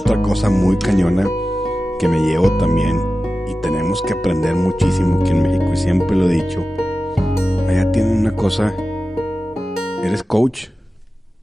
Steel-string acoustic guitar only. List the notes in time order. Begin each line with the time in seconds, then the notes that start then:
Already playing: D#4
0.05 G#2 B4
0.45 B3
0.85 F#4
1.25 B4
1.65 F#4
2.04 A#4
2.43 G#2 B4
2.85 B3
3.24 F#4
3.64 B4
4.04 F#4
4.43 A#4
4.81 F#2 A#4
5.21 C#4
5.60 D#4
6.00 A#4
6.39 D#4
6.78 A#4
7.17 F#2 G#4
7.37 A#4
7.58 C#4
7.98 D#4
8.37 A#4
8.78 D#4
9.17 A#4
9.56 F#2 G#4
9.76 A#4
9.98 F4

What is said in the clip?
otra cosa muy cañona que me llevo también y tenemos que aprender muchísimo aquí en México y siempre lo he dicho, allá tienen una cosa, eres coach,